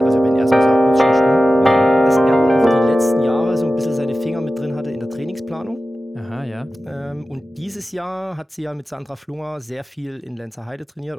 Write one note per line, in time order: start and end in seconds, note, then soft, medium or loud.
0.00 0.51 C4 loud
0.00 0.52 G4 medium
0.00 0.52 A#4 medium
0.00 0.52 D5 medium
0.00 0.52 D#5 medium
0.00 0.15 F5 loud
0.00 0.52 G5 loud
0.51 0.93 C4 medium
0.51 0.93 G4 medium
0.51 0.93 A#4 medium
0.51 0.93 D5 medium
0.51 0.93 D#5 medium
0.51 0.93 G5 medium
0.99 1.56 C4 medium
0.99 1.56 G4 medium
0.99 1.56 A#4 medium
0.99 1.56 D5 medium
0.99 1.57 D#5 medium
0.99 1.57 F5 loud
1.65 2.22 C4 medium
1.65 2.22 G4 medium
1.65 2.22 A#4 medium
1.65 1.99 D5 medium
1.65 1.99 D#5 medium
1.65 1.99 F5 loud
2.17 2.31 G5 medium
2.17 2.31 C6 medium
2.32 2.49 F5 medium
2.32 2.49 A#5 medium
2.50 2.66 D5 medium
2.50 2.81 G5 medium
2.62 6.66 A#3 medium
2.62 6.67 F4 medium
2.62 6.68 A4 medium
2.62 6.69 C5 medium
2.67 6.70 D5 medium